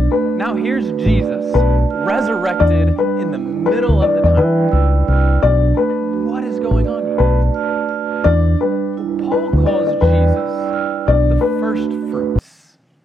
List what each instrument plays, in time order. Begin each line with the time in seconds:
Already playing: vibraphone D4, upright piano D5
0.11 vibraphone A3, upright piano B4
0.49 vibraphone F#4
0.83 vibraphone B4
1.06 fingered electric bass A1
1.20 vibraphone D5
1.54 fingered electric bass B1, upright piano B4, vibraphone A5
1.90 vibraphone F6
2.25 vibraphone F6
2.60 fingered electric bass E2, vibraphone D4, upright piano D5
2.96 vibraphone G3, upright piano B4
3.33 vibraphone E4
3.66 upright piano B4, vibraphone B4
3.88 fingered electric bass D2
4.02 upright piano D5, vibraphone D5
4.24 fingered electric bass E2, upright piano D5
4.37 fingered electric bass E3, upright piano B4, vibraphone G5
4.71 fingered electric bass C#2, vibraphone E6
5.08 fingered electric bass C2, vibraphone F6
5.42 fingered electric bass B1, vibraphone D4, upright piano D5
5.75 vibraphone A3, upright piano B4
6.13 vibraphone F#4
6.47 vibraphone B4
6.71 fingered electric bass A1
6.85 vibraphone D5
7.18 fingered electric bass B1, upright piano B4, vibraphone A5
7.55 vibraphone F6
7.89 vibraphone F6
8.24 fingered electric bass E2, vibraphone D4, upright piano D5
8.60 vibraphone G3, upright piano B4
8.97 vibraphone E4
9.31 vibraphone B4, upright piano B4
9.53 fingered electric bass D2
9.66 upright piano D5, vibraphone D5
9.87 upright piano D5
10.01 fingered electric bass E2, upright piano B4, vibraphone G5
10.36 vibraphone E6
10.73 vibraphone F6
11.07 fingered electric bass B1, vibraphone D4, upright piano D5
11.40 vibraphone A3, upright piano B4
11.78 vibraphone F#4
12.12 vibraphone B4
12.36 fingered electric bass A1